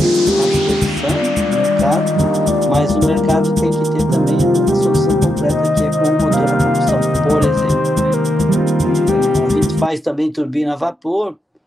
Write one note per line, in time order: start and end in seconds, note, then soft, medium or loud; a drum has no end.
0.00 9.86 D#3 medium
0.00 2.14 G3 medium
0.00 4.08 G3 medium
0.00 2.15 A#3 medium
0.00 0.13 C4 medium
0.00 2.16 D4 medium
0.00 2.16 D#4 medium
0.00 6.28 F4 medium
0.00 0.29 F4 loud
0.00 2.17 F4 medium
0.00 0.13 G#4 medium
0.00 4.08 F5 medium
0.00 downlifter medium
0.14 shaker soft
0.27 0.82 G4 loud
0.27 high conga medium
0.27 shaker medium
0.42 shaker medium
0.54 low conga medium
0.54 shaker medium
0.69 high conga medium
0.69 shaker medium
0.82 high conga medium
0.82 low conga medium
0.82 shaker medium
0.97 high conga medium
0.97 shaker soft
1.09 1.50 D5 loud
1.09 low conga medium
1.09 shaker medium
1.24 shaker soft
1.37 high conga medium
1.37 shaker medium
1.52 1.94 D5 loud
1.52 shaker soft
1.64 shaker medium
1.79 high conga medium
1.79 shaker medium
1.92 2.49 D#5 loud
1.92 shaker medium
2.07 shaker medium
2.16 4.06 G3 medium
2.16 4.07 A#3 medium
2.16 4.08 D4 medium
2.16 low conga medium
2.16 shaker medium
2.22 4.09 D#4 medium
2.22 4.10 G4 medium
2.34 shaker medium
2.47 3.02 D5 loud
2.47 high conga medium
2.47 shaker medium
2.62 shaker medium
2.74 low conga medium
2.74 shaker medium
2.89 high conga medium
2.89 shaker medium
3.02 3.54 A#4 medium
3.02 high conga medium
3.02 low conga medium
3.02 shaker medium
3.17 high conga medium
3.17 shaker soft
3.29 low conga medium
3.29 shaker medium
3.45 shaker soft
3.57 3.72 A#4 medium
3.57 high conga medium
3.57 shaker medium
3.72 4.10 A#4 medium
3.72 shaker soft
3.85 shaker medium
3.99 high conga medium
3.99 shaker medium
4.08 6.26 C3 medium
4.08 6.27 G3 medium
4.08 6.28 A#3 medium
4.08 9.86 A#3 medium
4.08 8.48 D#4 medium
4.08 8.48 C5 medium
4.08 shaker medium
4.13 6.29 C4 medium
4.13 6.29 D#4 medium
4.13 6.30 F4 medium
4.27 shaker medium
4.40 4.70 F4 loud
4.40 low conga medium
4.40 shaker medium
4.55 shaker medium
4.67 5.23 G4 loud
4.67 high conga medium
4.67 shaker medium
4.82 shaker medium
4.95 low conga medium
4.95 shaker medium
5.10 high conga medium
5.10 shaker medium
5.22 high conga medium
5.22 low conga medium
5.22 shaker medium
5.37 high conga medium
5.37 shaker soft
5.49 5.90 D#5 loud
5.49 low conga medium
5.49 shaker medium
5.65 shaker soft
5.77 high conga medium
5.77 shaker medium
5.92 6.35 D#5 loud
5.92 shaker soft
6.05 shaker medium
6.19 high conga medium
6.19 shaker medium
6.29 8.47 C3 medium
6.29 8.47 G3 medium
6.29 8.48 A#3 medium
6.29 8.50 G4 medium
6.29 shaker medium
6.33 8.49 C4 medium
6.33 8.50 D#4 medium
6.33 8.50 G4 medium
6.33 6.90 F5 loud
6.47 shaker medium
6.60 low conga medium
6.60 shaker medium
6.75 shaker medium
6.87 7.45 D#5 loud
6.87 high conga medium
6.87 shaker medium
7.02 shaker medium
7.15 low conga medium
7.15 shaker medium
7.30 high conga medium
7.30 shaker soft
7.42 7.98 C5 medium
7.42 high conga medium
7.42 low conga medium
7.42 shaker medium
7.57 high conga medium
7.57 shaker soft
7.70 low conga medium
7.70 shaker medium
7.85 shaker soft
7.97 8.15 C5 medium
7.97 high conga medium
7.97 shaker medium
8.13 8.53 A#4 medium
8.13 shaker soft
8.25 shaker medium
8.40 high conga medium
8.40 shaker medium
8.49 9.86 G3 medium
8.49 9.86 A#3 medium
8.49 9.86 C4 medium
8.49 9.86 F4 medium
8.49 9.86 G4 medium
8.49 shaker medium
8.55 9.86 D#4 medium
8.55 9.86 F4 medium
8.68 shaker medium
8.80 9.10 F4 loud
8.80 low conga medium
8.80 shaker medium
8.95 shaker medium
9.07 9.63 G4 loud
9.07 high conga medium
9.07 shaker medium
9.23 shaker medium
9.35 low conga medium
9.35 shaker medium
9.50 high conga medium
9.50 shaker medium
9.62 high conga medium
9.62 low conga medium
9.62 shaker medium
9.77 high conga soft
9.77 shaker soft